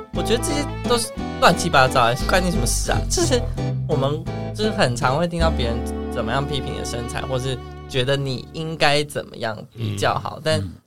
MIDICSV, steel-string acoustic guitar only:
0, 0, Header, 1, 2, 480
1, 0, Start_track
1, 0, Tempo, 341297
1, 205, Time_signature, 3, 2, 24, 8
1, 5005, Tempo, 355661
1, 6445, Tempo, 385109
1, 7405, Tempo, 401606
1, 13246, End_track
2, 0, Start_track
2, 0, Title_t, "Steel-string acoustic guitar"
2, 0, Program_c, 0, 25
2, 207, Note_on_c, 0, 49, 72
2, 212, Note_on_c, 0, 52, 71
2, 212, Note_on_c, 0, 57, 70
2, 215, Note_on_c, 0, 61, 71
2, 218, Note_on_c, 0, 67, 72
2, 490, Note_off_c, 0, 49, 0
2, 492, Note_off_c, 0, 52, 0
2, 493, Note_off_c, 0, 57, 0
2, 494, Note_off_c, 0, 61, 0
2, 495, Note_off_c, 0, 67, 0
2, 689, Note_on_c, 0, 49, 80
2, 694, Note_on_c, 0, 57, 79
2, 695, Note_on_c, 0, 52, 91
2, 697, Note_on_c, 0, 61, 83
2, 699, Note_on_c, 0, 67, 91
2, 837, Note_off_c, 0, 49, 0
2, 840, Note_off_c, 0, 52, 0
2, 840, Note_off_c, 0, 57, 0
2, 841, Note_off_c, 0, 61, 0
2, 842, Note_off_c, 0, 67, 0
2, 1184, Note_on_c, 0, 52, 88
2, 1186, Note_on_c, 0, 49, 87
2, 1190, Note_on_c, 0, 57, 98
2, 1192, Note_on_c, 0, 61, 87
2, 1193, Note_on_c, 0, 67, 93
2, 1325, Note_off_c, 0, 52, 0
2, 1326, Note_off_c, 0, 49, 0
2, 1328, Note_off_c, 0, 57, 0
2, 1328, Note_off_c, 0, 61, 0
2, 1329, Note_off_c, 0, 67, 0
2, 1656, Note_on_c, 0, 52, 67
2, 1661, Note_on_c, 0, 59, 68
2, 1667, Note_on_c, 0, 62, 72
2, 1668, Note_on_c, 0, 67, 69
2, 1934, Note_off_c, 0, 52, 0
2, 1936, Note_off_c, 0, 59, 0
2, 1940, Note_off_c, 0, 62, 0
2, 1940, Note_off_c, 0, 67, 0
2, 2140, Note_on_c, 0, 52, 77
2, 2144, Note_on_c, 0, 59, 75
2, 2146, Note_on_c, 0, 62, 80
2, 2150, Note_on_c, 0, 67, 86
2, 2282, Note_off_c, 0, 52, 0
2, 2284, Note_off_c, 0, 59, 0
2, 2285, Note_off_c, 0, 62, 0
2, 2287, Note_off_c, 0, 67, 0
2, 2621, Note_on_c, 0, 52, 76
2, 2624, Note_on_c, 0, 59, 76
2, 2626, Note_on_c, 0, 62, 81
2, 2629, Note_on_c, 0, 67, 88
2, 2762, Note_off_c, 0, 52, 0
2, 2764, Note_off_c, 0, 59, 0
2, 2765, Note_off_c, 0, 62, 0
2, 2767, Note_off_c, 0, 67, 0
2, 3100, Note_on_c, 0, 49, 62
2, 3105, Note_on_c, 0, 52, 65
2, 3106, Note_on_c, 0, 57, 63
2, 3110, Note_on_c, 0, 61, 68
2, 3117, Note_on_c, 0, 67, 74
2, 3376, Note_off_c, 0, 49, 0
2, 3378, Note_off_c, 0, 52, 0
2, 3379, Note_off_c, 0, 57, 0
2, 3380, Note_off_c, 0, 61, 0
2, 3384, Note_off_c, 0, 67, 0
2, 3578, Note_on_c, 0, 49, 76
2, 3581, Note_on_c, 0, 52, 81
2, 3582, Note_on_c, 0, 57, 76
2, 3589, Note_on_c, 0, 61, 87
2, 3590, Note_on_c, 0, 67, 90
2, 3721, Note_off_c, 0, 49, 0
2, 3722, Note_off_c, 0, 52, 0
2, 3723, Note_off_c, 0, 57, 0
2, 3726, Note_off_c, 0, 61, 0
2, 3727, Note_off_c, 0, 67, 0
2, 4056, Note_on_c, 0, 49, 75
2, 4056, Note_on_c, 0, 52, 76
2, 4060, Note_on_c, 0, 57, 84
2, 4062, Note_on_c, 0, 61, 90
2, 4069, Note_on_c, 0, 67, 96
2, 4200, Note_off_c, 0, 49, 0
2, 4200, Note_off_c, 0, 52, 0
2, 4202, Note_off_c, 0, 57, 0
2, 4203, Note_off_c, 0, 61, 0
2, 4207, Note_off_c, 0, 67, 0
2, 4534, Note_on_c, 0, 52, 66
2, 4540, Note_on_c, 0, 62, 69
2, 4541, Note_on_c, 0, 59, 68
2, 4547, Note_on_c, 0, 67, 69
2, 4813, Note_off_c, 0, 52, 0
2, 4816, Note_off_c, 0, 62, 0
2, 4817, Note_off_c, 0, 59, 0
2, 4820, Note_off_c, 0, 67, 0
2, 5021, Note_on_c, 0, 52, 71
2, 5026, Note_on_c, 0, 59, 82
2, 5030, Note_on_c, 0, 62, 85
2, 5034, Note_on_c, 0, 67, 84
2, 5159, Note_off_c, 0, 52, 0
2, 5162, Note_off_c, 0, 59, 0
2, 5163, Note_off_c, 0, 62, 0
2, 5165, Note_off_c, 0, 67, 0
2, 5481, Note_on_c, 0, 52, 74
2, 5483, Note_on_c, 0, 59, 82
2, 5489, Note_on_c, 0, 62, 83
2, 5491, Note_on_c, 0, 67, 83
2, 5626, Note_off_c, 0, 52, 0
2, 5627, Note_off_c, 0, 59, 0
2, 5630, Note_off_c, 0, 62, 0
2, 5631, Note_off_c, 0, 67, 0
2, 5958, Note_on_c, 0, 49, 58
2, 5960, Note_on_c, 0, 57, 62
2, 5961, Note_on_c, 0, 52, 68
2, 5970, Note_on_c, 0, 61, 66
2, 5970, Note_on_c, 0, 67, 67
2, 6245, Note_off_c, 0, 49, 0
2, 6246, Note_off_c, 0, 52, 0
2, 6246, Note_off_c, 0, 57, 0
2, 6251, Note_off_c, 0, 61, 0
2, 6251, Note_off_c, 0, 67, 0
2, 6447, Note_on_c, 0, 49, 74
2, 6450, Note_on_c, 0, 52, 78
2, 6456, Note_on_c, 0, 57, 78
2, 6456, Note_on_c, 0, 61, 79
2, 6461, Note_on_c, 0, 67, 82
2, 6591, Note_off_c, 0, 49, 0
2, 6593, Note_off_c, 0, 52, 0
2, 6596, Note_off_c, 0, 57, 0
2, 6596, Note_off_c, 0, 61, 0
2, 6598, Note_off_c, 0, 67, 0
2, 6926, Note_on_c, 0, 49, 76
2, 6930, Note_on_c, 0, 52, 75
2, 6931, Note_on_c, 0, 57, 76
2, 6932, Note_on_c, 0, 61, 86
2, 6937, Note_on_c, 0, 67, 84
2, 7072, Note_off_c, 0, 49, 0
2, 7074, Note_off_c, 0, 52, 0
2, 7074, Note_off_c, 0, 57, 0
2, 7075, Note_off_c, 0, 61, 0
2, 7077, Note_off_c, 0, 67, 0
2, 7416, Note_on_c, 0, 50, 82
2, 7424, Note_on_c, 0, 57, 78
2, 7429, Note_on_c, 0, 60, 82
2, 7437, Note_on_c, 0, 66, 81
2, 7442, Note_on_c, 0, 69, 85
2, 12083, Note_off_c, 0, 50, 0
2, 12087, Note_off_c, 0, 57, 0
2, 12090, Note_off_c, 0, 60, 0
2, 12094, Note_off_c, 0, 66, 0
2, 12096, Note_off_c, 0, 69, 0
2, 13246, End_track
0, 0, End_of_file